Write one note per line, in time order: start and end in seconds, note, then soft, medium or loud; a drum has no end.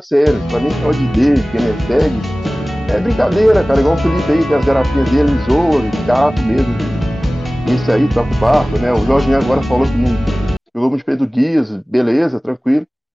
0.26 0.63 E2 medium
0.26 1.36 E2 medium
0.26 0.49 E3 medium
0.26 0.49 G#3 medium
0.26 0.49 B3 medium
0.26 0.48 E4 medium
0.26 0.46 F#4 medium
0.26 kick loud
0.26 closed hi-hat medium
0.47 0.69 B3 soft
0.47 0.70 E4 medium
0.47 0.70 F#4 soft
0.47 0.92 F#4 medium
0.47 closed hi-hat medium
0.68 1.05 B1 medium
0.68 1.35 G#3 medium
0.68 1.36 G#3 medium
0.68 1.36 B3 medium
0.68 1.36 E4 medium
0.68 1.35 F#4 medium
0.68 snare medium
0.68 closed hi-hat medium
0.93 2.02 F#4 medium
0.93 closed hi-hat medium
1.14 1.85 E2 loud
1.14 2.03 B3 medium
1.14 kick loud
1.14 closed hi-hat medium
1.36 1.80 G#3 medium
1.36 1.56 B3 medium
1.36 1.58 E4 soft
1.36 1.58 F#4 medium
1.36 kick medium
1.36 closed hi-hat medium
1.57 2.02 E3 medium
1.57 1.79 G#3 medium
1.57 1.80 B3 medium
1.57 1.77 E4 medium
1.57 1.76 F#4 medium
1.57 snare loud
1.57 closed hi-hat medium
1.78 2.02 G#3 medium
1.78 2.00 B3 soft
1.78 2.01 E4 soft
1.78 2.00 F#4 medium
1.78 kick medium
1.78 closed hi-hat medium
1.99 2.22 F#2 medium
1.99 2.37 F#2 medium
1.99 2.22 C#3 medium
1.99 2.22 F#3 medium
1.99 2.21 A3 medium
1.99 2.20 C#4 medium
1.99 2.19 F#4 medium
1.99 kick loud
1.99 closed hi-hat medium
2.03 3.11 F#2 medium
2.21 2.41 F#3 soft
2.21 2.42 A3 soft
2.21 2.44 C#4 soft
2.21 2.44 F#4 medium
2.21 2.68 F#4 medium
2.21 closed hi-hat medium
2.42 2.80 C#2 medium
2.42 3.09 F#3 medium
2.42 3.09 A3 medium
2.42 3.10 A3 medium
2.42 3.10 C#4 medium
2.42 3.09 F#4 medium
2.42 snare loud
2.42 closed hi-hat medium
2.67 3.77 F#4 medium
2.67 closed hi-hat medium
2.88 3.60 F#2 loud
2.88 4.63 C#4 medium
2.88 kick loud
2.88 closed hi-hat medium
3.10 3.30 F#3 soft
3.10 3.54 A3 medium
3.10 3.31 A3 medium
3.10 3.32 C#4 medium
3.10 3.32 F#4 medium
3.10 kick medium
3.10 closed hi-hat medium
3.31 3.54 F#3 medium
3.31 3.76 F#3 medium
3.31 3.54 A3 medium
3.31 3.53 C#4 medium
3.31 3.52 F#4 medium
3.31 snare loud
3.31 closed hi-hat medium
3.53 3.74 F#3 soft
3.53 3.75 A3 soft
3.53 3.77 A3 medium
3.53 3.74 C#4 medium
3.53 3.75 F#4 soft
3.53 kick medium
3.53 closed hi-hat medium
3.74 4.11 C#2 medium
3.74 3.97 C#3 medium
3.74 4.85 C#3 medium
3.74 3.97 E3 medium
3.74 3.97 B3 medium
3.74 3.96 C#4 medium
3.74 3.94 G#4 medium
3.74 4.04 E5 loud
3.74 kick medium
3.74 closed hi-hat medium
3.95 4.16 B3 soft
3.95 4.16 C#4 medium
3.95 4.42 E4 medium
3.95 4.17 G#4 medium
3.95 snare soft
3.95 closed hi-hat medium
4.05 4.20 C#5 medium
4.16 4.55 G#1 medium
4.16 5.03 E3 medium
4.16 4.84 G#3 medium
4.16 4.84 B3 medium
4.16 4.83 C#4 medium
4.16 4.83 G#4 medium
4.16 4.34 E5 medium
4.16 snare loud
4.16 closed hi-hat medium
4.35 4.51 C#5 medium
4.41 5.72 E4 medium
4.41 closed hi-hat medium
4.51 4.67 B4 medium
4.62 5.34 C#2 loud
4.62 5.50 B3 medium
4.62 kick medium
4.62 closed hi-hat medium
4.67 4.79 G#4 medium
4.81 5.05 C#4 medium
4.81 5.06 G#4 medium
4.81 4.91 B4 medium
4.81 kick medium
4.81 closed hi-hat medium
4.85 5.27 G#3 medium
4.85 5.04 B3 soft
4.93 5.77 B4 medium
5.04 5.27 E3 medium
5.04 5.76 E3 medium
5.04 5.27 B3 medium
5.04 5.26 C#4 medium
5.04 5.25 G#4 medium
5.04 snare loud
5.04 closed hi-hat medium
5.26 5.50 G#3 medium
5.26 5.50 B3 soft
5.26 5.50 C#4 medium
5.26 5.49 G#4 medium
5.26 kick medium
5.26 closed hi-hat medium
5.49 5.85 A1 medium
5.49 5.71 A2 medium
5.49 6.58 A2 medium
5.49 5.71 E3 medium
5.49 5.71 F#3 medium
5.49 5.70 A3 medium
5.49 5.69 C#4 medium
5.49 5.69 F#4 medium
5.49 kick loud
5.49 closed hi-hat medium
5.70 5.94 F#3 soft
5.70 5.93 A3 soft
5.70 5.93 C#4 soft
5.70 5.92 F#4 medium
5.70 6.15 F#4 medium
5.70 snare soft
5.70 closed hi-hat medium
5.93 6.29 E2 medium
5.93 6.61 F#3 medium
5.93 6.57 A3 medium
5.93 6.59 A3 medium
5.93 6.59 C#4 medium
5.93 6.58 F#4 medium
5.93 snare medium
5.93 closed hi-hat medium
6.15 7.25 F#4 medium
6.15 closed hi-hat medium
6.37 7.08 A1 loud
6.37 7.24 C#4 medium
6.37 kick loud
6.37 closed hi-hat medium
6.58 6.80 F#3 medium
6.58 7.00 A3 medium
6.58 6.81 A3 soft
6.58 6.81 C#4 medium
6.58 6.80 F#4 medium
6.58 kick medium
6.58 closed hi-hat medium
6.80 7.23 E3 medium
6.80 7.03 F#3 medium
6.80 7.02 A3 medium
6.80 7.01 C#4 medium
6.80 7.01 F#4 medium
6.80 snare medium
6.80 closed hi-hat medium
7.01 7.23 F#3 soft
7.01 7.23 A3 medium
7.01 7.24 A3 soft
7.01 7.24 C#4 medium
7.01 7.24 F#4 medium
7.01 kick medium
7.01 closed hi-hat medium
7.22 7.59 E1 medium
7.22 8.32 E2 medium
7.22 7.45 E3 medium
7.22 7.46 G#3 medium
7.22 7.46 B3 medium
7.22 7.46 E4 medium
7.22 7.45 F#4 medium
7.22 kick medium
7.22 closed hi-hat medium
7.45 7.66 B3 soft
7.45 7.68 E4 soft
7.45 7.87 F#4 medium
7.45 7.68 F#4 soft
7.45 closed hi-hat medium
7.66 8.03 B1 medium
7.66 8.31 G#3 medium
7.66 8.32 G#3 medium
7.66 8.32 B3 medium
7.66 8.31 E4 medium
7.66 8.29 F#4 medium
7.66 snare medium
7.66 closed hi-hat medium
7.88 8.97 F#4 medium
7.88 closed hi-hat medium
8.10 8.82 E1 loud
8.10 8.97 B3 medium
8.10 kick loud
8.10 closed hi-hat medium
8.31 8.74 G#3 medium
8.31 8.50 B3 soft
8.31 8.52 E4 medium
8.31 8.52 F#4 medium
8.31 kick medium
8.31 closed hi-hat medium
8.51 8.97 E3 medium
8.51 8.74 G#3 soft
8.51 8.75 B3 medium
8.51 8.75 E4 medium
8.51 8.73 F#4 medium
8.51 snare loud
8.51 closed hi-hat medium
8.74 8.97 G#3 medium
8.74 8.95 B3 soft
8.74 8.96 E4 soft
8.74 8.96 F#4 medium
8.74 kick medium
8.74 closed hi-hat medium
8.94 9.33 F#1 medium
8.94 9.18 F#2 medium
8.94 10.06 F#2 medium
8.94 9.18 C#3 medium
8.94 9.18 F#3 medium
8.94 9.17 A3 medium
8.94 9.16 C#4 medium
8.94 9.16 F#4 medium
8.94 kick loud
8.94 closed hi-hat medium
9.17 9.38 F#3 soft
9.17 9.39 A3 soft
9.17 9.40 C#4 medium
9.17 9.40 F#4 medium
9.17 9.60 F#4 medium
9.17 closed hi-hat medium
9.40 9.76 C#2 medium
9.40 10.06 F#3 medium
9.40 10.05 A3 medium
9.40 10.06 A3 medium
9.40 10.07 C#4 medium
9.40 10.04 F#4 medium
9.40 snare medium
9.40 closed hi-hat medium
9.61 10.57 F#4 medium
9.61 closed hi-hat medium
9.83 10.56 F#1 loud
9.83 10.57 C#4 medium
9.83 kick loud
9.83 closed hi-hat medium
10.05 10.26 F#3 soft
10.05 10.48 A3 medium
10.05 10.27 A3 soft
10.05 10.29 C#4 medium
10.05 10.28 F#4 medium
10.05 kick medium
10.05 closed hi-hat medium
10.27 10.48 F#3 medium
10.27 10.57 F#3 medium
10.27 10.48 A3 medium
10.27 10.47 C#4 medium
10.27 10.46 F#4 medium
10.27 snare loud
10.27 closed hi-hat medium
10.47 10.57 F#3 soft
10.47 10.57 A3 soft
10.47 10.57 A3 medium
10.47 10.57 C#4 soft
10.47 10.57 F#4 soft
10.47 kick medium
10.47 closed hi-hat medium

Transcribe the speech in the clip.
sério. Pra mim, esse negócio de ID, de gamer tag, é brincadeira, cara. Igual o Felipe aí, tem as garapinhas dele, ele zoa, caraco mesmo. E esse aí toca o barco, né? O Jorginho agora falou que não jogou muito bem do Guias, beleza, tranquilo.